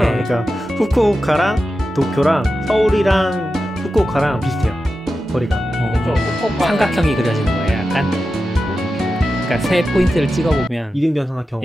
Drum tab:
CC |-------|-------|-------|-------|
HH |xxxxxxx|xxxxxxx|xxxxxxx|xxxxxxx|
SD |--o--oo|-oo--oo|--oo---|-oooo--|
BD |o---o--|oo--o-o|o---o--|oo--o-o|

CC |x------|-------|x------|
HH |-xxxxxx|xxxxxxx|-xxxxxx|
SD |--o---o|-ooo--o|--o---o|
BD |o---o-o|o---o--|o---o-o|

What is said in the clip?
네. 그러니까 후쿠오카랑 도쿄랑 서울이랑 후쿠오카랑 비슷해요. 거리가 어, 그쵸, 후쿠오카는- 삼각형이 그려지는 거예요. 약간. 삼각형. 그러니까 세 포인트를 찍어 보면 이등변 삼각형.